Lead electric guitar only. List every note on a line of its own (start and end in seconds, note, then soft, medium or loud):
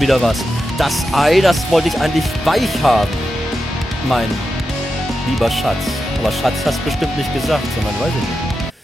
0.00 0.10 F#5 loud
0.08 0.15 A#4 loud
0.39 0.48 A#5 medium
0.48 0.58 B5 medium
0.59 0.70 C#6 loud
0.70 0.79 A#5 medium
0.80 0.89 B5 loud
0.90 0.99 A#5 medium
1.00 1.09 G#5 medium
1.10 1.46 G#5 medium
1.58 1.86 F#5 loud
1.86 1.97 G#5 medium
1.97 2.27 F#5 loud
2.26 2.63 D#5 loud
2.64 2.74 E5 loud
2.74 3.04 D#5 medium
3.04 3.14 B4 medium
3.14 3.50 A#4 medium
4.70 5.00 C#5 loud
4.99 5.09 F#5 loud
5.09 5.39 A#5 loud
5.39 5.48 G#5 loud
5.49 5.68 F#5 loud
5.68 5.87 E5 loud
5.87 6.08 D#5 loud
6.07 6.62 C#5 loud
6.66 6.71 E5 loud
6.86 7.40 F#5 loud
7.40 7.60 E5 loud
7.83 8.13 G#5 medium
8.13 8.22 A#5 medium
8.23 8.53 G#5 loud
8.53 8.71 E5 loud